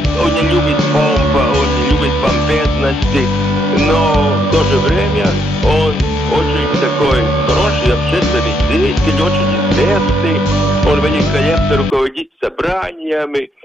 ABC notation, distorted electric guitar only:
X:1
M:4/4
L:1/8
Q:1/4=81
K:D
V:1 name="Distorted electric guitar" clef=bass
[D,A,D] [A,D] [D,A,D] [A,D] [D,A,D] [A,D] [D,A,D] [A,D] | [G,,D,G,] [D,G,] [G,,D,G,] [D,G,] [G,,D,G,] [D,G,] [G,,D,G,] [D,G,] | [D,A,D] [A,D] [D,A,D] [A,D] [D,A,D] [A,D] [D,A,D] [A,D] | [G,,D,G,] [D,G,] [G,,D,G,] [D,G,] [G,,D,G,] [D,G,] [G,,D,G,] [D,G,] |]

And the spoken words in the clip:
Он не любит помпа, он не любит помпезности, но в то же время он очень такой хороший общественный деятель, очень известный. Он великолепно руководит собраниями.